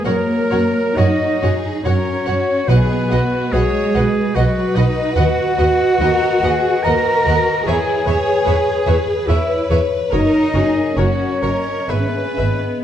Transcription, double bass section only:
\new Staff \with { instrumentName = "Double bass section" } { \clef bass \time 3/4 \key b \major \tempo 4 = 71 fis,8 fis,8 fis,8 fis,8 fis,8 fis,8 | b,,8 b,,8 b,,8 b,,8 b,,8 b,,8 | dis,8 dis,8 dis,8 dis,8 dis,8 dis,8 | e,8 e,8 e,8 e,8 e,8 e,8 |
fis,,8 fis,,8 fis,,8 fis,,8 gis,,8 gis,,8 | }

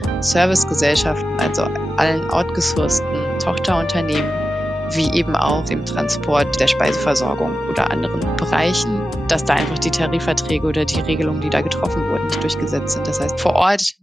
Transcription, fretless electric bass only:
\new Staff \with { instrumentName = "Fretless electric bass" } { \clef bass \time 6/8 \key f \dorian \tempo 4. = 44 f,,4 g,,4. e,,8 | f,,4 g,,4. a,,8 | bes,,4 c,4. a,,8 | bes,,4 c,4. e,,8 |
f,,4 g,,4. e,,8 | }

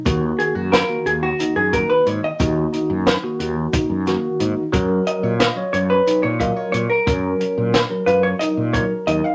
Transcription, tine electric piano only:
\new Staff \with { instrumentName = "Tine electric piano" } { \time 7/8 \key dis \minor \tempo 4 = 90 <dis ais fis'>4 r16 <dis ais fis'>4 r16 <dis ais dis'>8. r16 | <dis ais fis'>4 r16 <dis ais fis'>4 r16 <dis ais fis'>8. r16 | <fis cis' ais'>4 r16 <fis cis' cis''>4 r16 <fis cis' ais'>8. r16 | <fis cis' ais'>4 r16 <fis cis' ais'>4 r16 <fis cis' ais'>8. r16 | }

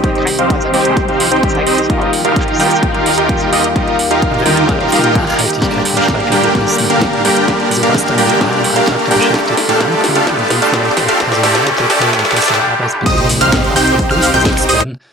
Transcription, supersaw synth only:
\new Staff \with { instrumentName = "Supersaw synth" } { \time 4/4 \key g \minor \tempo 4 = 129 <c' ees' g' c'' ees''>8 r16 <c' ees' g' c'' f''>8. <c' ees' g' c'' g''>8. <c' ees' g' c'' f''>8 <c' ees' g' c'' g''>8. <c' ees' g' c'' ees''>16 r16 | <ees' f' g' bes' ees''>8 r16 <ees' f' g' bes' f''>8. <ees' f' g' bes' g''>8. <ees' f' g' bes' f''>8 <ees' f' g' bes' g''>8. <ees' f' g' bes' ees''>16 r16 | <ees' f' g' bes' ees''>8 r16 <ees' f' g' bes' f''>8. <ees' f' g' bes' g''>8. <ees' f' g' bes' f''>16 <ees' f' g' bes' f''>16 <ees' f' g' bes' g''>8 <ees' f' g' bes' f''>16 r8 | <bes d' g' bes' d''>8 r16 <bes d' g' bes' f''>8. <bes d' g' bes' g''>8 <bes d' g' bes' d''>8 r16 <bes d' g' bes' f''>8. <bes d' g' bes' g''>8 |
<bes d' g' bes' d''>8 r16 <bes d' g' bes' f''>8. <bes d' g' bes' g''>8 <bes d' g' bes' d''>8 r16 <bes d' g' bes' f''>8. <bes d' g' bes' g''>8 | <a d' g' a' d''>8 r16 <a d' g' a' f''>16 <a d' g' a' d''>8 r16 <a d' g' a' f''>16 <a d' g' d''>8 r16 <a d' g' a' f''>16 <a d' g' a' d''>8 r16 <a d' g' a' f''>16 | <a d' g' a' d''>8 <a d' g' a' d''>8 <a d' g' a' d''>8 <a d' g' a' d''>8 <a d' d''>8 <a d' g' a' d''>8 r4 | <c' ees' g' c'' ees''>8 r16 <c' ees' g' c'' f''>8. <c' ees' g' c'' g''>8. <c' ees' g' c'' f''>8 <c' ees' g' c'' g''>8. <c' ees' g' c'' ees''>16 r16 | }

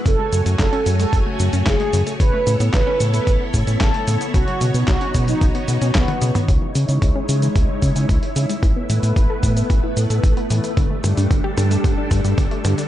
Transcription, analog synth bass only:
\new Staff \with { instrumentName = "Analog synth bass" } { \clef bass \time 4/4 \key a \lydian \tempo 4 = 112 fis,,16 r16 fis,16 fis,16 fis,,16 r16 fis,16 r16 fis,,16 r16 fis,16 fis,16 fis,,16 r16 fis,16 r16 | a,,16 r16 a,16 a,16 a,,16 r16 a,16 r16 a,,16 r16 a,16 a,16 a,,16 r16 a,16 r16 | b,,16 r16 b,16 b,16 b,,16 r16 b,16 r16 b,,16 r16 b,16 b,16 b,,16 r16 b,16 r16 | cis,16 r16 cis16 cis16 cis,16 r16 cis16 r16 cis,16 r16 cis16 cis16 cis,16 r16 cis16 r16 |
a,,16 r16 a,16 a,16 a,,16 r16 a,16 r16 a,,16 r16 a,16 a,16 a,,16 r16 a,16 r16 | g,,16 r16 g,16 g,16 g,,16 r16 g,16 r16 g,,16 r16 g,16 g,16 g,,16 r16 g,16 r16 | }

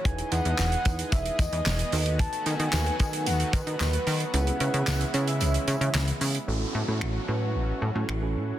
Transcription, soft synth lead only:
\new Staff \with { instrumentName = "Soft synth lead" } { \time 4/4 \key a \lydian \tempo 4 = 112 gis''8 fis''4. e''8 dis''4. | a''8 gis''4. fis''8 b'4. | fis''4.~ fis''16 e''4. r8. | r1 | }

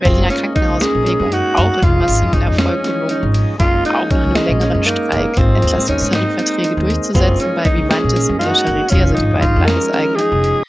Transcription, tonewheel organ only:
\new Staff \with { instrumentName = "Tonewheel organ" } { \time 7/8 \key ges \lydian \tempo 4 = 118 <aes bes des' ees'>2.~ <aes bes des' ees'>8 | <f aes des' ees'>2.~ <f aes des' ees'>8 | <aes bes des' ees'>2.~ <aes bes des' ees'>8 | <aes bes c' ees'>2.~ <aes bes c' ees'>8 |
<aes bes des' ees'>2.~ <aes bes des' ees'>8 | <f aes des' ees'>2.~ <f aes des' ees'>8 | }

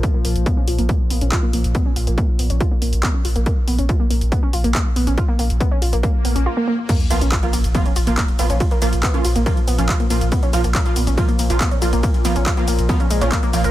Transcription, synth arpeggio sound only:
\new Staff \with { instrumentName = "Synth arpeggio sound" } { \time 4/4 \key bes \phrygian \tempo 4 = 140 f'16 bes16 bes16 r16 ces'16 des'16 f'16 bes16 bes16 r16 ces'16 des'16 f'16 bes16 bes16 r16 | ces'16 des'16 f'16 bes16 bes16 r16 ces'16 des'16 f'16 bes16 bes16 r16 ces'16 des'16 f'16 bes16 | bes16 r16 ces'16 des'16 f'16 bes16 bes16 r16 ces'16 des'16 f'16 bes16 r8 ces'16 des'16 | f'16 bes16 bes16 r16 ces'16 des'16 f'16 bes16 bes16 r16 ces'16 des'16 f'16 bes16 bes16 r16 |
bes16 r16 ces'16 des'16 f'16 bes16 bes16 r16 ces'16 des'16 f'16 bes16 bes16 r16 ces'16 des'16 | f'16 bes16 bes16 r16 ces'16 des'16 f'16 bes16 bes16 r16 ces'16 des'16 f'16 bes16 bes16 r16 | ces'16 des'16 f'16 bes16 bes16 r16 ces'16 des'16 f'16 bes16 bes16 r16 ces'16 des'16 f'16 bes16 | bes16 r16 ces'16 des'16 f'16 bes16 bes16 r16 ces'16 des'16 aes16 des'16 bes16 bes16 bes16 bes'16 | }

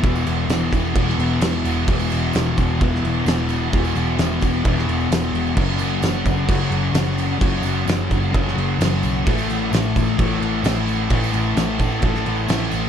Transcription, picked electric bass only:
\new Staff \with { instrumentName = "Picked electric bass" } { \clef bass \time 4/4 \key fis \dorian \tempo 4 = 130 e,,8 e,,8 e,,8 e,,8 e,,8 e,,8 e,,8 e,,8 | e,,4 e,,8 e,,8 e,,8 e,,8 e,,4 | e,,8 e,,8 e,,8 e,,8 e,,8 e,,8 e,,8 e,,8 | fis,,4 fis,,8 fis,,8 fis,,8 fis,,8 fis,,4 |
fis,,8 fis,,8 fis,,8 fis,,8 fis,,8 fis,,8 fis,,8 b,,8 | a,,4 a,,8 a,,8 a,,8 a,,8 a,,4 | a,,8 a,,8 a,,8 a,,8 a,,8 a,,8 a,,8 a,,8 | }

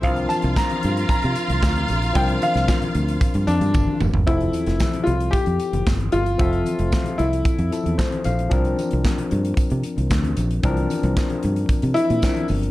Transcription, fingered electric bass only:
\new Staff \with { instrumentName = "Fingered electric bass" } { \clef bass \time 4/4 \key f \major \tempo 4 = 113 c,8 r16 c,16 r8 g,8 r16 c16 r16 c,16 d,8 bes,,8 | c,8 r16 c,16 r8 d,8 r16 g,16 f,16 g,16 g,,16 r16 f,,16 g,,16 | f,,8 r16 f,,16 r8 c,8 r16 f,16 r16 f,,16 g,,8 g,,8 | f,,8 r16 f,,16 r8 c,8 r16 f,16 r16 e,16 r8 bes,,8 |
c,8 r16 c,16 r8 g,8 r16 c16 r16 c,16 d,8 bes,,8 | c,8 r16 c,16 r8 g,8 r16 c16 r16 bes,16 r8 g,,8 | }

